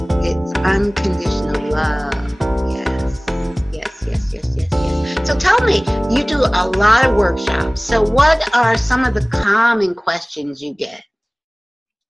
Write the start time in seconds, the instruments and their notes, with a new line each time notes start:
0.10 analog synth bass D2, tine electric piano F3 C4 D4 A4, kick, shaker
0.27 shaker
0.54 analog synth bass C2, tine electric piano F3 C4 D4 A4, finger snap, cross-stick, shaker
0.68 kick, shaker
0.83 shaker
0.96 analog synth bass D2, tine electric piano F3 C4 D4 A4, finger snap, cross-stick, shaker
1.13 shaker
1.25 analog synth bass G1, tine electric piano G3 A#3 D4 A4, kick, shaker
1.42 shaker
1.55 finger snap, cross-stick, shaker
1.70 analog synth bass A1, shaker
1.84 kick, shaker
1.99 shaker
2.12 analog synth bass A#1, finger snap, cross-stick, shaker
2.29 shaker
2.41 analog synth bass C2, tine electric piano G3 C4 E4 A#4, kick, shaker
2.58 shaker
2.70 shaker
2.85 analog synth bass C2, tine electric piano G3 C4 E4 A#4, finger snap, cross-stick, shaker
2.99 kick, shaker
3.14 shaker
3.27 analog synth bass F1, tine electric piano F3 C4 E4 A4, finger snap, cross-stick, shaker
3.44 shaker
3.56 analog synth bass G1, kick, shaker
3.73 shaker
3.85 finger snap, cross-stick, shaker
4.01 analog synth bass A1, shaker
4.14 analog synth bass F1, kick, high tom, shaker
4.30 shaker
4.43 analog synth bass C2, mid tom, shaker
4.59 floor tom, shaker
4.72 analog synth bass D2, tine electric piano F3 C4 D4 A4, kick, crash, shaker
4.88 shaker
5.16 analog synth bass C2, tine electric piano F3 C4 D4 A4, finger snap, cross-stick, shaker
5.29 kick, shaker
5.45 shaker
5.58 analog synth bass D2, tine electric piano F3 C4 D4 A4, finger snap, cross-stick, shaker
5.74 shaker
5.87 analog synth bass G1, tine electric piano G3 A#3 D4 A4, kick, shaker
6.03 shaker
6.16 finger snap, cross-stick, shaker
6.32 analog synth bass A1, shaker
6.45 kick, shaker
6.60 shaker
6.73 analog synth bass A#1, finger snap, cross-stick, shaker
6.90 shaker
7.02 analog synth bass C2, tine electric piano G3 C4 E4 A#4, kick, shaker
7.19 shaker
7.47 analog synth bass C2, tine electric piano G3 C4 E4 A#4, finger snap, cross-stick, shaker
7.60 kick, shaker
7.76 shaker
7.89 analog synth bass F1, tine electric piano F3 C4 E4 A4, shaker
8.05 shaker
8.18 kick, shaker
8.34 shaker
8.47 finger snap, cross-stick, shaker
8.63 mid tom, shaker
8.74 analog synth bass A1, finger snap, kick, cross-stick, shaker
8.91 shaker
9.04 analog synth bass C2, shaker
9.20 mid tom, shaker
9.33 analog synth bass D2, tine electric piano F3 C4 D4 A4, kick, shaker